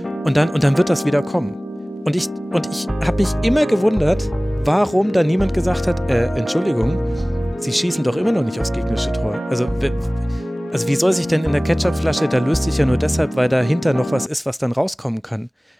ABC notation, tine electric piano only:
X:1
M:4/4
L:1/8
Q:"Swing 16ths" 1/4=84
K:Ebmix
V:1 name="Tine electric piano"
[G,B,CEG] [G,B,CEG] [G,B,CEG]4 [G,B,CEG] [G,B,CEG] | [A,CEGA] [A,CEGA] [A,CEGA]4 [A,CEGA] [B,CEFB] | [B,CEFB] [B,CEFB] [B,CEFB]4 [B,CEFB] [B,CEFB] | [F,B,DFB] [F,B,DFB] [F,B,DFB]4 [F,B,DFB] [F,B,DFB] |
[G,B,CEG] [G,B,CEG] [G,B,CEG]4 [G,B,CEG] [G,B,CEG] |]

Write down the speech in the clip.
Und dann, und dann wird das wieder kommen. Und ich, und ich habe mich immer gewundert, warum da niemand gesagt hat, äh, Entschuldigung, sie schießen doch immer noch nicht aufs gegnerische Tor. Also, also wie soll sich denn in der Ketchupflasche, da löst sich ja nur deshalb, weil dahinter noch was ist, was dann rauskommen kann.